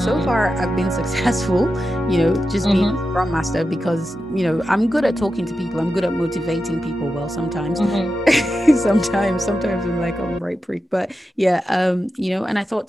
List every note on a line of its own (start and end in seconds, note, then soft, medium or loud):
0.00 3.59 A#1 medium
0.00 3.59 A#2 medium
0.00 3.60 F#3 medium
0.00 5.75 C#4 medium
0.00 3.60 F#4 medium
0.00 5.17 A#4 medium
0.00 3.63 D#5 medium
3.57 10.39 A#1 medium
3.57 10.39 A#2 medium
3.57 10.39 A#3 medium
3.57 10.39 A#4 medium
4.17 10.39 F4 medium
5.95 10.39 C5 medium
6.95 10.39 C#5 medium